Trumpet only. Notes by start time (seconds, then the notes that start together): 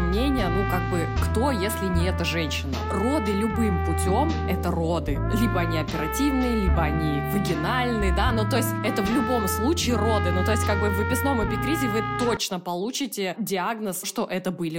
Already playing: G#4
0.16 G4
1.17 D#4
1.21 E4
2.00 D4
2.77 A4
3.55 G4
5.16 F4
5.94 A4
6.75 G4
7.54 F4
8.32 E4
8.85 G4
9.11 A4
9.90 G#4
10.69 A#4
11.48 G#4
12.27 A#4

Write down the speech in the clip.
мнения. Ну, как бы, кто, если не эта женщина? Роды любым путем– это роды. Либо они оперативные, либо они вагинальные, да, ну, то есть это в любом случае роды. Ну, то есть как бы в выписном эпикризе вы точно получите диагноз, что это были